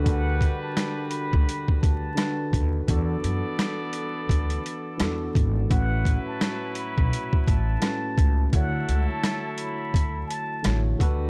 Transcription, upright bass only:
X:1
M:4/4
L:1/16
Q:"Swing 16ths" 1/4=85
K:D
V:1 name="Upright bass" clef=bass
D,,3 z4 C,, z2 D,,2 z2 ^D,,2 | E,,2 F,, z4 z D,,2 z2 E,,2 ^G,,,2 | A,,,3 z4 B,,, z2 A,,,2 z2 C,,2 | D,,2 C,, z4 z D,,2 z2 A,,,2 D,,2 |]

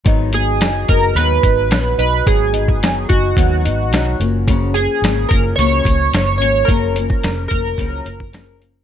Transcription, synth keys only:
X:1
M:4/4
L:1/8
Q:1/4=109
K:G#dor
V:1 name="Synth keys"
z G2 A B3 B | G3 F4 z | z G2 A c3 c | A3 A4 z |]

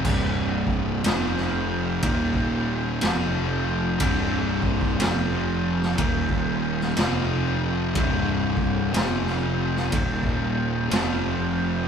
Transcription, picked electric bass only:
X:1
M:4/4
L:1/8
Q:"Swing" 1/4=61
K:Fdor
V:1 name="Picked electric bass" clef=bass
C,,,2 F,,,2 E,,,2 F,,,2 | C,,,2 F,,,2 E,,,2 F,,,2 | C,,,2 F,,,2 E,,,2 F,,,2 |]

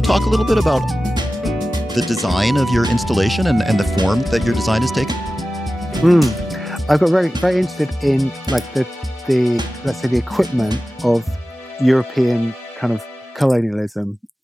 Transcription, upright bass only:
X:1
M:4/4
L:1/16
Q:"Swing 16ths" 1/4=107
K:Em
V:1 name="Upright bass" clef=bass
B,,,2 z B,,, z B,,,3 z2 A,,, z4 z | E,,2 z E,, z E,,4 z2 E,,2 z D,, E,,- | E,,2 z E,, z E,,4 D,, B,,, z2 E,, z2 | z16 |
z16 | z16 |]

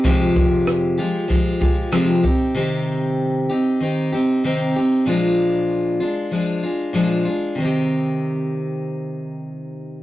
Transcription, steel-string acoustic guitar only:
X:1
M:4/4
L:1/8
Q:1/4=96
K:Cm
V:1 name="Steel-string acoustic guitar"
[F,,C,F,A,FG]3 [F,A,FG] [F,A,FG] [F,A,FG] [F,,C,F,A,FG] [CEG] | [C,E,CEG]3 [CEG] [E,CEG] [CEG] [C,E,CEG] [CEG] | [B,,F,A,DF]3 [A,DF] [F,A,DF] [A,DF] [B,,F,A,DF] [A,DF] | [C,E,CEG]8 |]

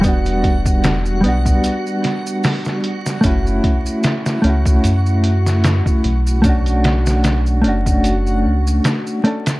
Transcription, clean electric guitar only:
X:1
M:4/4
L:1/16
Q:"Swing 16ths" 1/4=75
K:F#phr
V:1 name="Clean electric guitar"
[G,B,DF]6 [G,B,DF]8- [G,B,DF]2 | [A,CEF]6 [A,CEF]8- [A,CEF]2 | [A,CDF]6 [A,CDF]8 [A,CDA] z |]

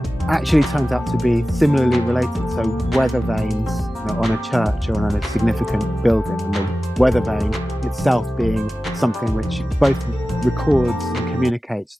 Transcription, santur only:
X:1
M:4/4
L:1/16
Q:"Swing 16ths" 1/4=104
K:Cdor
V:1 name="Santur"
z C G B, G z6 c z C G B, | G z6 c z C G B, G z3 | z3 c z C G A, G z6 c | z C G A, G z4 z A, c z c D G, |
G z6 c z C G B, G z3 |]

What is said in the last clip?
actually turns out to be similarly related. So weather vanes you know, on a church or on a significant building, and the weather vane itself being something which both records and communicates